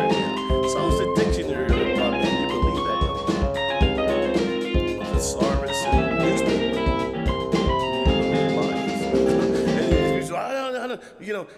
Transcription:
Already playing: bassoon F2, tine electric piano G#3 C4 D#4 G4
0.09 overdriven electric guitar A#5, muted clean electric guitar stroke, snare, closed hi-hat
0.23 clean electric guitar G#3 C4 F4, closed hi-hat
0.36 overdriven electric guitar C6, muted clean electric guitar stroke, closed hi-hat
0.49 bassoon C3, muted clean electric guitar stroke, kick
0.62 overdriven electric guitar C6, muted clean electric guitar stroke, closed hi-hat
0.77 clean electric guitar D#3 G#3 C4 F4
0.89 bassoon F2, kick, closed hi-hat
1.04 muted clean electric guitar stroke
1.15 bassoon F2, clean electric guitar D#3 G#3 C4 F4, snare, closed hi-hat
1.29 muted clean electric guitar stroke, kick
1.42 bassoon D#2, muted clean electric guitar stroke, closed hi-hat
1.55 clean electric guitar G#3 C4 F4
1.67 bassoon C#2, tine electric piano G#3 C4 D#4 F4, clean electric guitar G#3 C4 F4, kick, closed hi-hat
1.73 overdriven electric guitar A#4
1.83 overdriven electric guitar C5, muted clean electric guitar stroke
1.95 tine electric piano G#3 C4 D#4 F4, clean electric guitar G#3 C4 F4, overdriven electric guitar F5, closed hi-hat
2.14 overdriven electric guitar G#5
2.22 overdriven electric guitar A#5, muted clean electric guitar stroke, snare, closed hi-hat
2.35 clean electric guitar C4 F4
2.48 overdriven electric guitar C6, muted clean electric guitar stroke, closed hi-hat
2.62 bassoon C#2, muted clean electric guitar stroke, kick, closed hi-hat
2.74 overdriven electric guitar C#6, muted clean electric guitar stroke, closed hi-hat
2.89 clean electric guitar G#3 C4 F4
3.01 bassoon C#2, kick, closed hi-hat
3.14 muted clean electric guitar stroke, snare, closed hi-hat
3.27 clean electric guitar G#3 C4 F4, snare, closed hi-hat
3.42 bassoon C#3, muted clean electric guitar stroke, kick
3.54 overdriven electric guitar A#5, muted clean electric guitar stroke, closed hi-hat
3.68 clean electric guitar C4 F4, overdriven electric guitar G#5, closed hi-hat
3.80 bassoon C#2, tine electric piano G#3 C4 D#4 G4, overdriven electric guitar F5, kick, closed hi-hat
3.95 overdriven electric guitar D#5, muted clean electric guitar stroke, closed hi-hat
4.07 clean electric guitar G#3 C4 F4, tine electric piano G#3 C4 D#4 F4, overdriven electric guitar C#5, closed hi-hat
4.22 overdriven electric guitar C5, closed hi-hat
4.34 muted clean electric guitar stroke, snare, closed hi-hat
4.39 overdriven electric guitar A#4
4.47 clean electric guitar C4 F4, closed hi-hat
4.60 muted clean electric guitar stroke, closed hi-hat
4.65 overdriven electric guitar F4
4.74 bassoon G#2, muted clean electric guitar stroke, kick
4.86 muted clean electric guitar stroke, closed hi-hat
5.01 clean electric guitar G#3 C4 F4, snare
5.14 bassoon C#2, kick, closed hi-hat
5.27 muted clean electric guitar stroke
5.39 clean electric guitar G#3 C4 F4, snare, closed hi-hat
5.53 bassoon C#3, muted clean electric guitar stroke, kick
5.66 overdriven electric guitar A#5, muted clean electric guitar stroke, closed hi-hat
5.80 clean electric guitar C4 F4, snare
5.86 overdriven electric guitar G#5
5.91 bassoon C2, clean electric guitar E3 A#3 C#4 G4, tine electric piano A#3 C#4 E4 G4, kick, closed hi-hat
5.98 overdriven electric guitar E5
6.06 muted clean electric guitar stroke
6.11 overdriven electric guitar E5
6.18 clean electric guitar E3 A#3 C#4 G4, tine electric piano A#3 C#4 E4 A#4, snare, closed hi-hat
6.23 overdriven electric guitar C5
6.37 overdriven electric guitar C5
6.46 overdriven electric guitar A#4, muted clean electric guitar stroke, snare, closed hi-hat
6.59 clean electric guitar A#3 C#4 G4
6.73 overdriven electric guitar E4, muted clean electric guitar stroke, closed hi-hat
6.86 bassoon C2, muted clean electric guitar stroke, kick, closed hi-hat
6.99 muted clean electric guitar stroke, closed hi-hat
7.14 clean electric guitar E3 A#3 C#4 G4
7.26 bassoon C2, overdriven electric guitar C6, kick, closed hi-hat
7.40 muted clean electric guitar stroke, closed hi-hat
7.52 clean electric guitar E3 A#3 C#4 G4, snare, closed hi-hat
7.56 overdriven electric guitar C6
7.66 bassoon C3, overdriven electric guitar B5, muted clean electric guitar stroke, kick
7.79 overdriven electric guitar A#5, muted clean electric guitar stroke, closed hi-hat
7.92 clean electric guitar A#3 C#4 G4, closed hi-hat
8.05 bassoon F2, clean electric guitar D#3 G#3 C4 G#4, tine electric piano G#3 C4 D#4 G4, kick, snare
8.09 overdriven electric guitar F5
8.20 muted clean electric guitar stroke, snare
8.31 clean electric guitar D#3 G#3 C4 G#4, tine electric piano G#3 C4 D#4 G4, snare
8.47 snare
8.58 muted clean electric guitar stroke, snare
8.72 clean electric guitar G#3 C4 G#4, snare
8.85 muted clean electric guitar stroke, snare
8.99 bassoon C#2, muted clean electric guitar stroke, snare
9.11 bassoon C2, tine electric piano A#3 C#4 E4 G4, muted clean electric guitar stroke, snare
9.26 clean electric guitar E3 A#3 C#4 G4, snare
9.39 bassoon C2, snare
9.53 muted clean electric guitar stroke, snare
9.65 clean electric guitar E3 A#3 C#4 G4, snare
9.79 bassoon C3, muted clean electric guitar stroke, snare
9.90 bassoon F2, clean electric guitar D#3 G#3 C4 F4, tine electric piano G#3 C4 D#4 G4, overdriven electric guitar F5, kick, crash

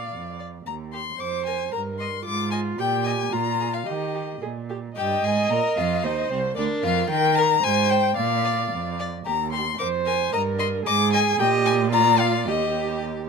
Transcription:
Already playing: viola D5, violin F5
0.12 cello F2
0.39 violin D5
0.66 cello D#2, violin A#5
0.93 violin G4 C6
1.20 cello F2, viola C5, violin D6
1.46 violin A#4 G#5
1.72 cello G2, viola A#4, violin A#5
2.00 violin D#5 C6
2.25 cello G#2, viola F4, violin D6
2.51 violin D#5 G#5
2.78 cello A#2, viola G4, violin G5
3.05 violin D#5 G#5
3.32 cello A#2, viola F4, violin A#5
3.60 violin G#4
3.74 violin F5
3.87 cello D#3, viola G4, violin D#5
4.15 violin G4
4.42 cello A#2, viola G#4
4.69 viola G4, violin G4
4.96 cello G2, violin G4 G5, viola D#5
5.23 cello G#2, violin G#4 G#5
5.50 cello A#2, violin A#4 A#5
5.77 cello F2, violin F4 F5
6.04 cello D#2, violin D#4 D#5, viola C5
6.30 cello C2, violin C4 C5
6.56 cello D2, violin D4 D5, viola A#4
6.83 cello F2, violin F4 F5
7.10 cello D#3, viola A#4, violin G5
7.35 violin A#4 A#5
7.63 cello G#2, viola C5, violin G#5
7.90 violin C5 G5
8.17 cello A#2, viola D5, violin F5
8.44 violin D5
8.72 cello F2
8.99 violin D5
9.25 cello D#2, violin G4 A#5
9.52 violin G4 C6
9.79 cello F2, violin A#4 D6, viola C5
10.06 violin A#4 G#5
10.33 cello G2, viola A#4, violin D#5 A#5
10.58 violin D#5 C6
10.86 cello G#2, viola G#4, violin D#5 D6
11.13 violin D#5 G#5
11.39 cello A#2, viola G4, violin D#5 G5
11.66 violin G#5
11.92 viola F4, violin D5 A#5
12.20 violin F5
12.47 cello D#2, viola G4, violin G4 D#5

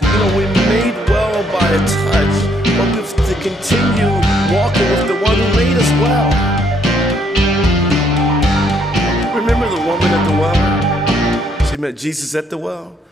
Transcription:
0.02 picked electric bass G1, overdriven electric guitar G2, lead electric guitar C5, kick, ride, crash
0.19 lead electric guitar A#4
0.28 picked electric bass G1, overdriven electric guitar G2, lead electric guitar D5, ride
0.43 lead electric guitar A#4
0.55 picked electric bass A#1, overdriven electric guitar A#2, lead electric guitar C5, snare, ride
0.69 lead electric guitar A#4, snare
0.81 lead electric guitar D5, ride
0.96 lead electric guitar A#4
1.07 lead electric guitar C5, kick, ride
1.21 lead electric guitar A#4
1.33 lead electric guitar D5, ride
1.48 lead electric guitar A#4, snare
1.60 picked electric bass G1, overdriven electric guitar G2, lead electric guitar C5, snare, ride
1.73 lead electric guitar A#4
1.86 picked electric bass G1, overdriven electric guitar G2, lead electric guitar G4, ride
2.13 picked electric bass G1, overdriven electric guitar G2, kick, ride
2.40 picked electric bass G1, overdriven electric guitar G2, ride
2.66 picked electric bass A#1, overdriven electric guitar A#2, snare, ride
2.82 snare
2.93 ride
3.18 kick, ride
3.44 ride
3.59 snare
3.70 picked electric bass G1, overdriven electric guitar G2, snare, ride
3.96 picked electric bass G1, overdriven electric guitar G2, lead electric guitar G5, ride
4.23 picked electric bass G1, overdriven electric guitar G2, kick, crash
4.48 picked electric bass G1, overdriven electric guitar G2, lead electric guitar F5, ride
4.63 lead electric guitar D5
4.73 picked electric bass A#1, overdriven electric guitar A#2, lead electric guitar C5, snare, ride
4.90 snare
5.01 lead electric guitar G4, ride
5.27 picked electric bass G2, overdriven electric guitar G3, kick, ride
5.53 picked electric bass F2, overdriven electric guitar F3, kick, ride
5.68 snare
5.79 picked electric bass D2, overdriven electric guitar D3, snare, ride
6.05 lead electric guitar G5, ride
6.31 picked electric bass G1, overdriven electric guitar G2, kick, ride
6.57 picked electric bass G1, overdriven electric guitar G2, lead electric guitar F5, ride
6.71 lead electric guitar D5
6.83 picked electric bass A#1, overdriven electric guitar A#2, lead electric guitar C5, snare, ride
6.99 snare
7.10 lead electric guitar G4, ride
7.36 picked electric bass G2, overdriven electric guitar G3, kick, ride
7.63 picked electric bass F2, overdriven electric guitar F3, kick, ride
7.78 snare
7.90 picked electric bass D2, overdriven electric guitar D3, snare, ride
8.16 lead electric guitar G5, ride
8.29 lead electric guitar A#5
8.41 picked electric bass G1, overdriven electric guitar G2, tonewheel organ D4 G4 A#4 D5, lead electric guitar G5, kick, crash
8.56 lead electric guitar A#5
8.66 picked electric bass G1, overdriven electric guitar G2, lead electric guitar G5, ride
8.81 lead electric guitar A#5
8.93 picked electric bass A#1, overdriven electric guitar A#2, lead electric guitar G5, ride
8.97 snare
9.09 lead electric guitar A#5, snare
9.21 lead electric guitar G5, ride
9.33 lead electric guitar A#5
9.49 lead electric guitar G5, kick, ride
9.64 lead electric guitar A#5
9.76 lead electric guitar G5, ride
9.89 lead electric guitar A#5, snare
10.00 picked electric bass G1, overdriven electric guitar G2, snare, ride
10.04 lead electric guitar G5
10.16 lead electric guitar A#5
10.28 picked electric bass G1, overdriven electric guitar G2, lead electric guitar G5, ride
10.55 picked electric bass G1, overdriven electric guitar G2, kick, ride
10.80 picked electric bass G1, overdriven electric guitar G2, ride
11.08 picked electric bass A#1, overdriven electric guitar A#2, snare, ride
11.23 snare
11.33 ride
11.60 kick, ride

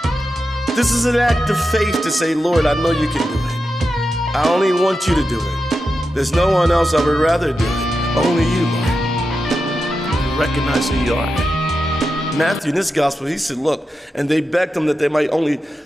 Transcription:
0.03 fingered electric bass C2, lead electric guitar C5, kick, closed hi-hat
0.36 fingered electric bass C2, closed hi-hat
0.67 snare, closed hi-hat
0.83 fingered electric bass A#1, kick
0.98 closed hi-hat
1.28 fingered electric bass D#2, lead electric guitar D#5, kick, closed hi-hat
1.45 fingered electric bass D#3
1.60 fingered electric bass D#2, closed hi-hat
1.93 snare, closed hi-hat
2.10 snare
2.24 closed hi-hat
2.54 fingered electric bass A#1, lead electric guitar D5, kick, closed hi-hat
2.87 fingered electric bass A#1, closed hi-hat
3.00 lead electric guitar C5
3.16 lead electric guitar C5, snare, closed hi-hat
3.35 fingered electric bass A#2, kick
3.50 closed hi-hat
3.80 lead electric guitar A#4, kick, closed hi-hat
3.96 fingered electric bass A#2
4.12 fingered electric bass A#1, closed hi-hat
4.28 lead electric guitar C5
4.43 lead electric guitar D5, snare, closed hi-hat
4.77 closed hi-hat
4.93 lead electric guitar E5
5.07 fingered electric bass C2, lead electric guitar C5, kick, closed hi-hat
5.39 fingered electric bass C2, closed hi-hat
5.71 snare, closed hi-hat
5.86 fingered electric bass D2, kick
6.03 closed hi-hat
6.34 fingered electric bass D#2, lead electric guitar D#5, kick, closed hi-hat
6.48 fingered electric bass D#3
6.65 fingered electric bass D#2, kick, closed hi-hat
6.96 fingered electric bass C2, snare, closed hi-hat
7.27 fingered electric bass A#1, closed hi-hat
7.58 fingered electric bass A#1, distorted electric guitar A#2, transistor combo organ A#3 D4 F4, lead electric guitar D5, kick, closed hi-hat
7.90 fingered electric bass A#1, distorted electric guitar D3, closed hi-hat
8.21 distorted electric guitar F3, lead electric guitar C5, snare, closed hi-hat
8.39 fingered electric bass A#2, kick
8.52 distorted electric guitar A#3, closed hi-hat
8.83 distorted electric guitar D3, lead electric guitar A#4, kick
8.87 closed hi-hat
9.02 fingered electric bass A#2
9.15 fingered electric bass A#1, distorted electric guitar F3, closed hi-hat
9.20 lead electric guitar A4
9.30 lead electric guitar C5
9.45 distorted electric guitar D3, lead electric guitar D5
9.50 snare, closed hi-hat
9.67 snare
9.80 distorted electric guitar F3, closed hi-hat
9.91 lead electric guitar E5
10.08 distorted electric guitar C3, transistor combo organ C4, lead electric guitar C5
10.13 fingered electric bass C2, transistor combo organ G4, kick, closed hi-hat
10.42 fingered electric bass C2, distorted electric guitar C3, closed hi-hat
10.74 distorted electric guitar G3, snare, closed hi-hat
10.91 fingered electric bass C2, kick
11.06 distorted electric guitar C4, closed hi-hat
11.36 fingered electric bass D#2, distorted electric guitar D#3, transistor combo organ A#3 D#4 G4, lead electric guitar D#5, kick, closed hi-hat
11.53 fingered electric bass D#3
11.68 fingered electric bass D#2, distorted electric guitar G3, closed hi-hat
12.00 distorted electric guitar D#3, snare, closed hi-hat
12.32 distorted electric guitar G3, closed hi-hat

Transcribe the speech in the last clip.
This is an act of faith to say, Lord, I know you can do it. I only want you to do it. There's no one else I would rather do it. Only you, Lord. We recognize who you are. Matthew, in this gospel, he said, Look, and they begged him that they might only